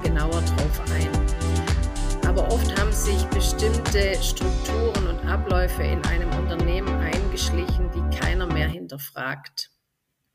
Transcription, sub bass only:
\new Staff \with { instrumentName = "Sub bass" } { \clef bass \time 4/4 \key d \mixolydian \tempo 4 = 110 e,,16 e,,16 e,8 e,,8 e,8 e,,8 e,8 e,8 cis,,8 | d,,16 d,,16 d,8 d,,8 d,8 d,,8 d,8 d,8 cis,,8 | d,,8 d,8 d,,8 d,8 d,,8 d,8 d,,8 d,8 | d,,8 d,8 d,,8 d,8 d,,8 d,8 d,,8 d,8 | }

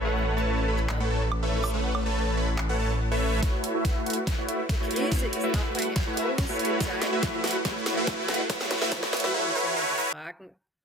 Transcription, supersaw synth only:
\new Staff \with { instrumentName = "Supersaw synth" } { \time 4/4 \key a \major \tempo 4 = 142 <a a' b' cis'' fis''>8. <a a' b' cis'' a''>8. <a a' b' cis'' b''>16 r8 <a a' b' cis'' fis''>16 <a a' b' cis'' a''>16 r8 <a a' b' cis'' e''>8. | <a a' b' cis'' fis''>8. <a a' b' cis'' a''>8. <a a' b' cis'' b''>16 r8 <a a' b' cis'' fis''>16 <a a' b' cis'' a''>16 r8 <a a' b' cis'' e''>8. | <a e' fis' b' cis''>8. <a e' fis' b' e''>8. <a e' fis' b' fis''>16 r8 <a e' fis' b' cis''>16 <a e' fis' b' e''>16 r8 <a e' fis' b' cis''>8. | <a e' fis' b' cis''>8. <a e' fis' b' e''>8. <a e' fis' b' fis''>16 r8 <a e' fis' b' cis''>16 <a e' fis' b' e''>16 r8 <a e' fis' b' cis''>8. |
<a e' fis' b' cis''>8. <a e' fis' b' e''>8. <a e' fis' b' fis''>16 r16 <a e' fis' b' cis''>8. <a e' fis' b' e''>8. <a e' fis' b' fis''>16 r16 | <a e' fis' b' cis''>8. <a e' fis' b' e''>16 <a e' fis' b' cis''>8. <a e' fis' b' e''>16 <a e' fis' b' cis''>8 <a e' fis' b' cis''>8 <a e' fis' b' cis''>8 <a e' fis' b' cis''>8 | }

